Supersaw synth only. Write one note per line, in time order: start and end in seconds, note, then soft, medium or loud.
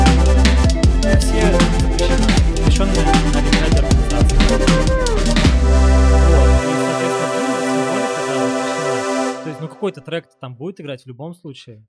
0.00 0.63 C4 loud
0.00 0.63 G4 medium
0.00 0.63 B4 medium
0.00 0.63 D5 medium
0.00 0.63 A5 loud
0.83 1.39 F3 medium
0.83 1.39 F4 medium
0.83 1.39 G4 medium
0.83 1.39 A4 medium
0.83 1.39 E5 medium
1.41 2.35 F3 loud
1.41 2.35 F4 medium
1.41 2.35 G4 medium
1.41 2.35 A4 medium
1.41 2.35 G5 loud
2.37 2.93 E3 medium
2.37 2.93 E5 medium
2.95 3.89 E3 medium
2.95 3.89 D4 medium
2.95 3.89 G4 medium
2.95 3.89 B4 medium
2.95 3.89 A5 loud
3.91 4.47 D#3 medium
3.91 4.47 D#4 medium
3.91 4.47 G4 medium
3.91 4.47 D5 medium
3.91 4.47 F5 medium
4.49 5.43 D#3 medium
4.49 5.43 D#4 medium
4.49 5.43 G4 medium
4.49 5.43 D5 medium
4.49 5.43 A#5 loud
5.45 9.29 C4 medium
5.45 9.29 G4 medium
5.45 9.29 B4 medium
5.45 9.29 E5 loud